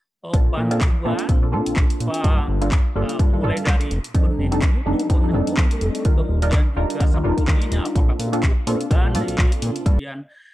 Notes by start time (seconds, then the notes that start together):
0.33 A#1 A#3 C4 D4 F4 A4, kick, closed hi-hat
0.58 A#2
0.71 A#3 C4 D4 F4 A4, closed hi-hat
0.81 A#1, kick, clap, closed hi-hat
1.05 A#2 A#3 C4 D4 F4 A4
1.19 closed hi-hat
1.29 A#1 A#3 C4 D4 F4 A4, kick, closed hi-hat
1.42 A#3 C4 D4 F4 A4
1.52 A#2 A#3 C4 D4 F4 A4
1.66 A#1, closed hi-hat
1.76 A#1, kick, clap
1.90 closed hi-hat
2.00 A#2, closed hi-hat
2.14 closed hi-hat
2.24 G2 G3 A#3 D4 F4 A4, kick, closed hi-hat
2.48 G1
2.61 G3 A#3 D4 F4 A4, closed hi-hat
2.72 G2, kick, clap, closed hi-hat
2.95 G1 G3 A#3 D4 F4 A4
3.09 closed hi-hat
3.19 G2 G3 A#3 D4 F4 A4, kick, closed hi-hat
3.33 G3 A#3 D4 F4 A4
3.43 G1 G3 A#3 D4 F4 A4
3.57 G2, closed hi-hat
3.67 G2, kick, clap
3.81 closed hi-hat
3.91 F1, closed hi-hat
4.04 closed hi-hat
4.14 F2 G3 C4 D4 D#4 A4, kick, closed hi-hat
4.38 F1
4.51 G3 C4 D4 D#4 A4, closed hi-hat
4.62 F2, kick, clap, closed hi-hat
4.86 F1 G3 C4 D4 D#4 A4
5.00 closed hi-hat
5.10 F2 G3 C4 D4 D#4 A4, kick, closed hi-hat
5.23 G3 C4 D4 D#4 A4
5.33 F1 G3 C4 D4 D#4 A4
5.47 F2, closed hi-hat
5.57 F2, kick, clap
5.71 closed hi-hat
5.81 F1, closed hi-hat
5.95 closed hi-hat
6.05 D#2 G3 D4 D#4 F4 A#4, kick, closed hi-hat
6.29 D#1
6.42 G3 D4 D#4 F4 A#4, closed hi-hat
6.52 D#2, kick, clap, closed hi-hat
6.76 D#1 G3 D4 D#4 F4 A#4
6.90 closed hi-hat
7.00 D#2 G3 D4 D#4 F4 A#4, kick, closed hi-hat
7.14 G3 D4 D#4 F4 A#4
7.23 D#1 G3 D4 D#4 F4 A#4
7.38 D#2, kick, closed hi-hat
7.48 D#2, kick, clap
7.62 closed hi-hat
7.72 D#1, closed hi-hat
7.85 closed hi-hat
7.95 A#1 A#3 C4 D4 F4 A4, kick, closed hi-hat
8.19 A#2, open hi-hat
8.32 A#3 C4 D4 F4 A4, closed hi-hat
8.43 A#1, kick, clap, closed hi-hat
8.67 A#2 A#3 C4 D4 F4 A4, open hi-hat
8.81 closed hi-hat
8.91 A#1 A#3 C4 D4 F4 A4, kick, closed hi-hat
9.04 A#3 C4 D4 F4 A4
9.14 A#2 A#3 C4 D4 F4 A4, open hi-hat
9.28 A#1, closed hi-hat
9.38 A#1, kick, clap
9.52 closed hi-hat
9.62 A#2, open hi-hat
9.76 closed hi-hat
9.86 G2 G3 A#3 D4 F4 A4, kick, closed hi-hat